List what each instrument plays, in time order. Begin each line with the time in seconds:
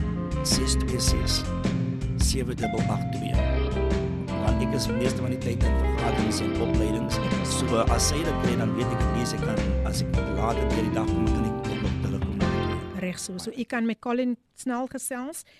Already playing: upright bass D2, clean electric guitar F2 D3, tenor saxophone G#3
0.15 tenor saxophone F3
0.31 upright bass D2, clean electric guitar F2 D3, closed hi-hat
0.36 tenor saxophone C4
0.50 upright bass C2, clean electric guitar F2 C3, tenor saxophone G#3, snare, closed hi-hat
0.88 upright bass C2, clean electric guitar F2 C3, closed hi-hat
0.93 tenor saxophone C4
1.07 upright bass F1, clean electric guitar F2 C3, tonewheel organ A3 C4 D#4 F4 G4, kick, closed hi-hat
1.29 tenor saxophone D#4
1.44 upright bass F1, clean electric guitar F2 C3, tenor saxophone C4, closed hi-hat
1.64 upright bass A#1, clean electric guitar F2 C3, snare, closed hi-hat
2.01 upright bass A#1, clean electric guitar F2 C3, closed hi-hat
2.21 upright bass D2, clean electric guitar F2 D3, kick, closed hi-hat
2.58 upright bass D2, clean electric guitar F2 D3, closed hi-hat
2.63 electric slide guitar F5
2.77 upright bass A1, clean electric guitar F2 C3, snare, closed hi-hat
3.14 clean electric guitar F2 C3, closed hi-hat
3.33 upright bass C2, clean electric guitar C3 G3, horn section A#3 D4 E4, tonewheel organ A#3 C4 D4 E4 G4, kick, closed hi-hat
3.38 electric slide guitar D#5
3.57 electric slide guitar G#4
3.70 upright bass C2, clean electric guitar C3 G3, horn section A#3 D4 E4, closed hi-hat
3.76 electric slide guitar G4
3.90 upright bass F2, clean electric guitar C3 G3, snare, closed hi-hat
4.27 upright bass F2, clean electric guitar C3 G3, horn section A#3 D4 E4, tonewheel organ A#3 C4 D4 E4 G4, closed hi-hat
4.47 upright bass A2, clean electric guitar C3 A3, kick, closed hi-hat
4.84 upright bass A2, clean electric guitar C3 A3, closed hi-hat
4.89 electric slide guitar C5
5.04 upright bass G2, clean electric guitar C3 G3, snare, closed hi-hat
5.41 upright bass G2, clean electric guitar C3 G3, closed hi-hat
5.60 upright bass C2, clean electric guitar C3 G3, horn section A#3 D4 E4, kick, closed hi-hat
5.65 electric slide guitar A#4
5.84 electric slide guitar G#4
5.97 upright bass C2, clean electric guitar C3 G3, horn section A#3 D4 G4, tonewheel organ A#3 C4 D4 E4 G4, closed hi-hat
6.04 electric slide guitar G#4
6.17 upright bass F2, clean electric guitar C3 G3, snare, closed hi-hat
6.21 electric slide guitar D#4
6.41 electric slide guitar E4
6.54 upright bass F2, clean electric guitar C3 G3, horn section A#3 D4 E4, closed hi-hat
6.74 upright bass A2, clean electric guitar C3 A3, kick, closed hi-hat
7.10 upright bass A2, clean electric guitar C3 A3, tonewheel organ A#3 C4 D4 E4 G4, tenor saxophone C4, closed hi-hat
7.30 upright bass E2, clean electric guitar C3 G3, snare, closed hi-hat
7.68 clean electric guitar C3 G3, closed hi-hat
7.86 upright bass F1, clean electric guitar F2 C3, horn section A3 D#4 G4, tonewheel organ A3 C4 D#4 F4 G4, tenor saxophone C4, kick, closed hi-hat
8.23 upright bass F1, clean electric guitar F2 C3, horn section A3 D#4 G4, closed hi-hat
8.43 upright bass A#1, clean electric guitar F2 C3, tenor saxophone G3, snare, closed hi-hat
8.64 tenor saxophone F3
8.80 upright bass A#1, clean electric guitar F2 C3, horn section A3 D#4 G4, closed hi-hat
9.00 upright bass D2, clean electric guitar F2 D3, kick, closed hi-hat
9.37 upright bass D2, clean electric guitar F2 D3, closed hi-hat
9.43 electric slide guitar C5
9.57 upright bass C2, clean electric guitar F2 C3, snare, closed hi-hat
9.94 upright bass B1, clean electric guitar F2 C3, closed hi-hat
10.13 upright bass C2, clean electric guitar C3 G3, horn section A#3 D4 E4, kick, closed hi-hat
10.18 electric slide guitar A#4
10.37 electric slide guitar G#4
10.50 upright bass C2, clean electric guitar C3 G3, horn section A#3 D4 E4, closed hi-hat
10.57 electric slide guitar G#4
10.70 upright bass F2, clean electric guitar C3 G3, electric slide guitar D#4, snare, closed hi-hat
10.92 electric slide guitar E4
11.07 upright bass F2, clean electric guitar C3 G3, horn section A#3 D4 G4, closed hi-hat
11.27 upright bass A2, clean electric guitar C3 A3, kick, closed hi-hat
11.63 upright bass A2, clean electric guitar C3 A3, tonewheel organ A#3 C4 D4 E4 G4, closed hi-hat
11.84 upright bass E2, clean electric guitar C3 G3, snare
12.03 mid tom
12.21 clean electric guitar C3 G3, floor tom
12.40 upright bass F1, clean electric guitar F3 A3 D#4 G4, tenor saxophone F3, tonewheel organ A3 C4 D#4 F4 G4, horn section A3 D#4 G4, electric slide guitar F4, snare, floor tom, splash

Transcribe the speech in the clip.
626 7882 want ek is meeste van die tyd in vergaderings en opleidings. So as sy dit kry dan weet ek at least ek kan as ek later deur die dag kom kan ek nog terugkom na hulle toe. Ja. Reg so. So ek kan met Colin snel gesels